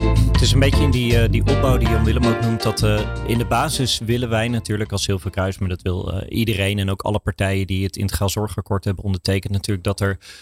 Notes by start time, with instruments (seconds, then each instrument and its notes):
Already playing: clean electric guitar C4
0.00 fingered electric bass A1, clean electric guitar E4 A4 C5
0.16 tonewheel organ F2 C3, muted clean electric guitar stroke, closed hi-hat
0.34 fingered electric bass G1, kick, cross-stick, closed hi-hat
0.56 tonewheel organ F2 C3
0.72 fingered electric bass F1, tonewheel organ F3 A3 E4, clean electric guitar C4 E4 A4 C5, kick, cross-stick, closed hi-hat
0.92 closed hi-hat
1.10 fingered electric bass G1, closed hi-hat
1.30 tonewheel organ G2 D3
1.47 horn section D3 A#3 G4, tonewheel organ G3 A#3 F4, clean electric guitar A#3 F4 G4 D5, closed hi-hat
1.66 fingered electric bass A#1, tonewheel organ G2 D3
1.85 fingered electric bass D2, horn section D3 A#3 F4, kick, cross-stick, closed hi-hat
2.03 tonewheel organ G2 D3, closed hi-hat
2.21 horn section D3 A#3 F4, tonewheel organ G3 A#3 F4, clean electric guitar A#3 F4 G4 D5, closed hi-hat
2.42 muted clean electric guitar stroke, closed hi-hat
2.60 horn section D3 A#3 G4, closed hi-hat
2.78 fingered electric bass A1, tonewheel organ G2 D3, closed hi-hat
2.97 fingered electric bass A#1, tonewheel organ G3 A#3 F4, horn section G3 F4 A#4, clean electric guitar A#3 F4 G4 D5, closed hi-hat
3.16 tonewheel organ G2 D3, muted clean electric guitar stroke, closed hi-hat
3.35 fingered electric bass A#1, kick, cross-stick, closed hi-hat
3.54 tonewheel organ G2 D3
3.72 tonewheel organ G3 A#3 F4, clean electric guitar A#3 F4 G4 D5, open hi-hat
3.92 muted clean electric guitar stroke, closed hi-hat
4.10 fingered electric bass F1, closed hi-hat
4.28 tonewheel organ F2 C3
4.47 tonewheel organ F3 A3 E4, clean electric guitar C4 E4 A4 C5, closed hi-hat
4.66 fingered electric bass E1, tonewheel organ F2 C3
4.85 fingered electric bass C2, kick, cross-stick, closed hi-hat
5.02 tonewheel organ F2 C3, closed hi-hat
5.22 tonewheel organ F3 A3 E4, clean electric guitar C4 E4 A4 C5, closed hi-hat
5.40 muted clean electric guitar stroke, closed hi-hat
5.61 fingered electric bass F1, snare
5.79 fingered electric bass A1, tonewheel organ F2 C3
5.97 fingered electric bass G1, tonewheel organ F3 A3 E4, clean electric guitar C4 E4 A4 C5
6.11 snare
6.16 tonewheel organ F2 C3, muted clean electric guitar stroke
6.35 fingered electric bass F1, kick, snare
6.54 tonewheel organ F2 C3
6.61 snare
6.72 fingered electric bass G1, tonewheel organ F3 A3 E4, clean electric guitar C4 E4 A4 C5